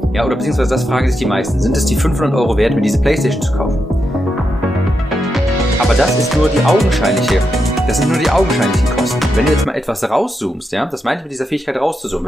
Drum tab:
CC |----------------|----------------|----------------|x---------------|
HH |xx-xxx-xxx-xxx-x|xxoxxxoxxxoxxxox|xxoxxxoxxxoxxxox|xxoxxxoxxxoxxxox|
SH |----------------|xxxx--xxxxxx--xx|xxxxxxxxxxxxxxxx|xxxxxxxxxxxxxxxx|
CP |----x-------x---|----x-------x---|----x-------x---|----x-------x---|
BD |o---o---o---o---|o---o---o---o---|o---o---o---o---|o---o---o---o---|

CC |----------------|
HH |xxoxxxoxxxoxxxox|
SH |xxxxxxxxxxxxxxxx|
CP |----x-------x---|
BD |o---o---o---o---|